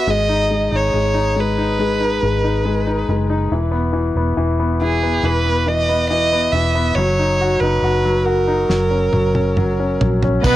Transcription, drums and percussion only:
8.70 snare soft
9.13 high tom soft
9.35 high tom medium
9.57 mid tom medium
10.01 floor tom medium
10.22 floor tom medium
10.44 kick medium
10.44 crash medium
10.44 tambourine soft

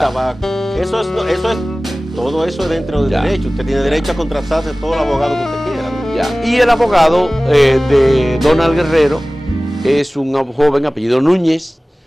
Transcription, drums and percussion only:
0.75 brush sweep soft
1.84 brush sweep soft
1.84 snare soft
1.84 hi-hat pedal soft
2.59 snare soft
2.96 brush sweep soft
4.04 brush sweep soft
4.04 snare soft
4.04 hi-hat pedal soft
5.14 brush sweep soft
6.22 brush sweep soft
6.22 snare soft
6.22 hi-hat pedal soft
7.32 brush sweep soft
8.41 brush sweep soft
8.41 snare soft
8.41 hi-hat pedal medium
9.50 brush sweep soft

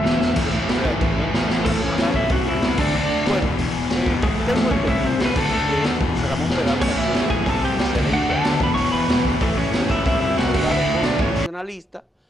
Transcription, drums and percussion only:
0.05 snare loud
0.21 snare medium
0.36 kick loud
0.36 crash loud
0.36 crash medium
0.69 snare loud
0.69 crash medium
0.85 kick medium
1.01 kick loud
1.01 crash medium
1.34 snare medium
1.50 snare loud
1.66 kick loud
1.66 crash loud
1.98 snare loud
1.98 open hi-hat medium
2.14 kick medium
2.29 kick loud
2.29 open hi-hat medium
2.62 snare loud
2.62 open hi-hat medium
2.78 kick loud
2.78 crash loud
3.26 snare loud
3.26 open hi-hat medium
3.42 kick loud
3.58 open hi-hat medium
3.90 snare loud
3.90 open hi-hat medium
4.06 kick loud
4.22 kick loud
4.22 open hi-hat medium
4.55 snare loud
4.55 open hi-hat medium
4.71 kick medium
4.87 kick loud
4.87 open hi-hat medium
5.20 snare loud
5.20 open hi-hat medium
5.36 kick loud
5.36 crash loud
5.84 snare loud
5.84 open hi-hat medium
6.01 kick loud
6.17 open hi-hat medium
6.50 snare medium
6.66 snare loud
6.82 kick loud
6.82 crash loud
7.14 snare loud
7.14 open hi-hat medium
7.30 kick medium
7.46 kick loud
7.46 open hi-hat medium
7.79 snare loud
7.79 open hi-hat medium
7.95 kick loud
7.95 crash loud
8.44 snare loud
8.44 open hi-hat medium
8.60 kick loud
8.77 open hi-hat medium
9.09 snare loud
9.09 open hi-hat medium
9.25 kick medium
9.41 kick loud
9.41 open hi-hat medium
9.73 snare loud
9.73 open hi-hat medium
9.90 kick medium
10.06 kick loud
10.06 open hi-hat medium
10.38 snare loud
10.38 open hi-hat medium
10.54 kick loud
10.54 crash loud
11.03 snare loud
11.03 open hi-hat medium
11.19 kick loud
11.36 open hi-hat medium

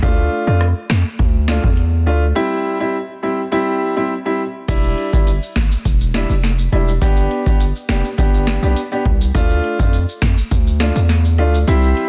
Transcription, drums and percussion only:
0.02 kick loud
0.02 closed hi-hat medium
0.61 cross-stick medium
0.61 closed hi-hat medium
0.90 snare loud
1.19 kick loud
1.19 closed hi-hat medium
1.48 snare loud
1.64 kick medium
1.77 closed hi-hat medium
4.68 kick loud
4.68 closed hi-hat medium
4.68 crash loud
4.68 maracas medium
4.84 maracas soft
4.98 closed hi-hat medium
5.13 kick medium
5.13 maracas medium
5.27 closed hi-hat medium
5.27 maracas medium
5.43 maracas soft
5.56 kick medium
5.56 snare loud
5.56 closed hi-hat soft
5.56 maracas medium
5.71 maracas medium
5.85 kick loud
5.85 closed hi-hat medium
5.85 maracas medium
6.01 maracas medium
6.14 snare loud
6.14 closed hi-hat soft
6.30 maracas medium
6.43 snare medium
6.43 closed hi-hat medium
6.43 maracas medium
6.59 maracas medium
6.73 closed hi-hat medium
6.88 maracas medium
7.02 kick loud
7.02 closed hi-hat medium
7.02 maracas medium
7.17 maracas soft
7.31 closed hi-hat medium
7.46 kick medium
7.46 maracas medium
7.60 closed hi-hat medium
7.60 maracas medium
7.76 maracas soft
7.89 snare loud
7.89 closed hi-hat soft
7.89 high timbale medium
7.89 maracas medium
8.04 maracas medium
8.18 kick loud
8.18 closed hi-hat medium
8.18 maracas medium
8.34 maracas medium
8.47 snare loud
8.47 closed hi-hat soft
8.63 maracas medium
8.76 closed hi-hat medium
8.76 maracas medium
8.92 maracas medium
9.05 kick loud
9.05 closed hi-hat medium
9.21 maracas medium
9.35 kick loud
9.35 closed hi-hat medium
9.35 maracas medium
9.50 maracas soft
9.64 closed hi-hat medium
9.79 kick loud
9.79 maracas medium
9.93 closed hi-hat medium
9.93 maracas medium
10.09 maracas soft
10.22 kick loud
10.22 snare loud
10.22 closed hi-hat soft
10.22 maracas medium
10.38 maracas medium
10.51 kick loud
10.51 closed hi-hat medium
10.51 maracas medium
10.67 maracas medium
10.80 snare loud
10.80 closed hi-hat soft
10.96 maracas medium
11.09 snare medium
11.09 closed hi-hat medium
11.09 maracas medium
11.25 maracas medium
11.38 closed hi-hat medium
11.54 maracas medium
11.68 closed hi-hat medium
11.68 maracas medium
11.83 maracas soft
11.97 closed hi-hat medium

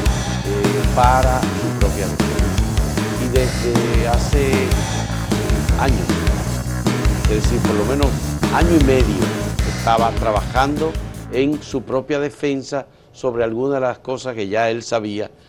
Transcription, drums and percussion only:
0.05 kick loud
0.05 crash loud
0.45 open hi-hat medium
0.63 snare loud
0.63 open hi-hat medium
0.83 kick medium
0.83 open hi-hat medium
1.04 kick loud
1.04 open hi-hat medium
1.22 kick loud
1.22 open hi-hat medium
1.42 snare loud
1.42 open hi-hat medium
1.61 open hi-hat medium
1.81 kick loud
1.81 open hi-hat loud
2.01 open hi-hat medium
2.19 snare loud
2.19 open hi-hat loud
2.39 kick medium
2.39 open hi-hat medium
2.57 kick loud
2.57 open hi-hat loud
2.77 kick medium
2.77 open hi-hat medium
2.96 snare loud
2.96 open hi-hat medium
3.16 open hi-hat medium
3.35 kick loud
3.35 crash loud
3.56 open hi-hat medium
3.75 snare loud
3.75 open hi-hat medium
3.94 kick medium
3.94 open hi-hat medium
4.14 kick loud
4.14 open hi-hat medium
4.33 kick medium
4.33 open hi-hat medium
4.52 snare loud
4.52 open hi-hat medium
4.71 kick loud
4.71 crash loud
5.11 open hi-hat medium
5.31 snare loud
5.31 open hi-hat medium
5.50 kick medium
5.50 open hi-hat medium
5.69 kick loud
5.69 open hi-hat loud
5.88 kick medium
5.88 open hi-hat medium
6.08 snare loud
6.08 open hi-hat medium
6.27 kick loud
6.27 open hi-hat medium
6.47 open hi-hat medium
6.67 open hi-hat medium
6.86 snare loud
6.86 open hi-hat medium
7.05 kick medium
7.05 open hi-hat medium
7.25 kick loud
7.25 open hi-hat medium
7.44 kick loud
7.44 open hi-hat medium
7.64 snare loud
7.64 open hi-hat medium
7.84 open hi-hat medium
8.03 kick loud
8.03 open hi-hat medium
8.23 open hi-hat medium
8.42 snare loud
8.42 open hi-hat medium
8.61 kick medium
8.61 open hi-hat medium
8.81 kick loud
8.81 open hi-hat loud
9.00 kick medium
9.00 open hi-hat medium
9.21 snare loud
9.21 open hi-hat medium
9.40 open hi-hat medium
9.59 kick loud
9.59 crash medium
9.79 closed hi-hat medium
9.97 snare loud
9.97 closed hi-hat medium
10.17 kick medium
10.17 closed hi-hat medium
10.36 kick loud
10.36 closed hi-hat medium
10.56 kick medium
10.56 closed hi-hat medium
10.76 snare loud
10.76 closed hi-hat medium
10.95 kick loud
10.95 closed hi-hat medium
11.14 closed hi-hat medium
11.33 closed hi-hat medium
11.52 snare loud
11.52 closed hi-hat medium
11.71 kick medium
11.71 closed hi-hat medium
11.92 kick loud
11.92 closed hi-hat medium
12.12 kick medium
12.12 closed hi-hat medium
12.31 snare medium
12.51 floor tom medium

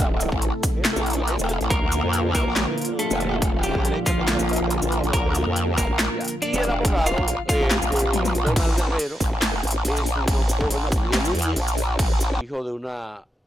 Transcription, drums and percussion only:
0.20 closed hi-hat medium
0.20 shaker medium
0.32 kick medium
0.42 closed hi-hat medium
0.63 kick loud
0.63 open hi-hat medium
0.63 shaker medium
0.85 snare loud
0.85 clap medium
0.85 closed hi-hat medium
0.96 shaker medium
1.06 closed hi-hat soft
1.10 closed hi-hat medium
1.13 closed hi-hat medium
1.28 closed hi-hat medium
1.39 shaker medium
1.49 closed hi-hat medium
1.61 closed hi-hat soft
1.70 kick loud
1.70 closed hi-hat medium
1.92 closed hi-hat medium
1.92 shaker medium
2.13 closed hi-hat medium
2.35 kick medium
2.35 open hi-hat loud
2.35 shaker medium
2.56 snare loud
2.56 clap medium
2.56 closed hi-hat medium
2.78 closed hi-hat soft
2.81 closed hi-hat medium
2.85 closed hi-hat medium
2.99 closed hi-hat medium
3.11 shaker medium
3.20 closed hi-hat medium
3.42 kick loud
3.42 closed hi-hat medium
3.63 closed hi-hat medium
3.63 shaker medium
3.75 kick medium
3.85 closed hi-hat medium
4.06 kick loud
4.06 open hi-hat loud
4.06 shaker medium
4.28 snare loud
4.28 clap medium
4.28 closed hi-hat medium
4.39 shaker medium
4.49 closed hi-hat soft
4.53 closed hi-hat medium
4.56 closed hi-hat medium
4.70 closed hi-hat medium
4.82 shaker medium
4.92 closed hi-hat medium
5.04 closed hi-hat soft
5.13 kick loud
5.13 closed hi-hat medium
5.35 closed hi-hat medium
5.35 shaker medium
5.56 closed hi-hat medium
5.78 kick medium
5.78 open hi-hat loud
5.78 shaker medium
5.99 snare loud
5.99 clap medium
5.99 closed hi-hat medium
6.21 closed hi-hat soft
6.24 closed hi-hat medium
6.28 closed hi-hat medium
6.42 closed hi-hat medium
6.54 shaker medium
6.63 closed hi-hat medium
6.85 kick loud
6.85 closed hi-hat medium
7.06 closed hi-hat medium
7.06 shaker medium
7.18 kick medium
7.28 closed hi-hat medium
7.49 kick loud
7.49 open hi-hat loud
7.49 shaker medium
7.71 snare loud
7.71 clap medium
7.71 closed hi-hat medium
7.82 shaker medium
7.92 closed hi-hat medium
7.96 closed hi-hat medium
7.99 closed hi-hat medium
8.13 closed hi-hat medium
8.13 high tom medium
8.25 high tom medium
8.25 shaker medium
8.35 closed hi-hat medium
8.47 closed hi-hat soft
8.47 mid tom medium
8.56 kick loud
8.56 closed hi-hat medium
8.56 crash loud
8.56 crash medium
8.78 closed hi-hat medium
8.78 shaker medium
8.99 closed hi-hat medium
8.99 crash soft
9.20 kick medium
9.20 open hi-hat medium
9.20 shaker medium
9.42 snare loud
9.42 clap loud
9.42 closed hi-hat medium
9.42 crash medium
9.63 closed hi-hat medium
9.67 closed hi-hat medium
9.71 closed hi-hat medium
9.85 closed hi-hat medium
9.85 crash soft
9.97 shaker medium
10.06 open hi-hat loud
10.28 kick loud
10.28 closed hi-hat medium
10.28 crash medium
10.49 closed hi-hat medium
10.49 shaker medium
10.61 kick medium
10.71 closed hi-hat medium
10.71 crash soft
10.92 kick loud
10.92 open hi-hat medium
10.92 shaker medium
11.13 snare loud
11.13 clap loud
11.13 closed hi-hat medium
11.13 crash medium
11.25 shaker medium
11.35 closed hi-hat medium
11.39 closed hi-hat medium
11.42 closed hi-hat medium
11.56 closed hi-hat medium
11.56 crash soft
11.68 shaker medium
11.78 open hi-hat medium
11.99 kick loud
11.99 closed hi-hat medium
11.99 crash medium
12.21 closed hi-hat medium
12.21 shaker medium

